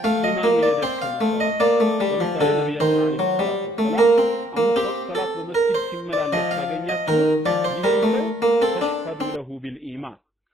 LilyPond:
<<
  \new Staff \with { instrumentName = "Harpsichord" } { \time 3/4 \key ees \major \tempo 4 = 77 f''16 ees''8 d''16 c''16 f''8 ees''16 d''4 | a'8 c''4. bes'4 | g'8 a'8 bes'16 c''8 d''16 ees''16 f''8 ees''16 | bes'8 d''16 c''16 bes'4 a'4 | }
  \new Staff \with { instrumentName = "Harpsichord" } { \time 3/4 \key ees \major a8 bes8 c'8 a8 bes16 a16 g16 f16 | d8 ees8 fis16 g8 a16 bes16 c'8 bes16 | c'2 f4 | ees8 f8 g16 a8 bes16 c'16 d'8 c'16 | }
>>